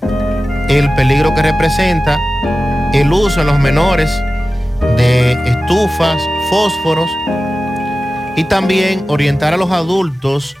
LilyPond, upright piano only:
<<
  \new Staff \with { instrumentName = "Upright piano" } { \time 6/8 \key f \dorian \tempo 4. = 50 <aes f' c'' ees''>4 r8 <aes f' c'' ees''>4 r8 | <aes f' bes' d''>4 r8 <aes f' bes' d''>4 r8 | <g ees' bes' ees''>4 r8 <g ees' bes' d''>4 r8 | <aes f' c'' ees''>4 r8 <aes f' c'' f''>4 r8 | }
  \new Staff \with { instrumentName = "Upright piano" } { \clef bass \time 6/8 \key f \dorian <f,, f,>2. | <f,, f,>2. | <ees, ees>2. | <f,, f,>2. | }
>>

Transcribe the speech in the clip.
el peligro que representa, el uso en los menores de estufas, fósforos, y también orientar a los adultos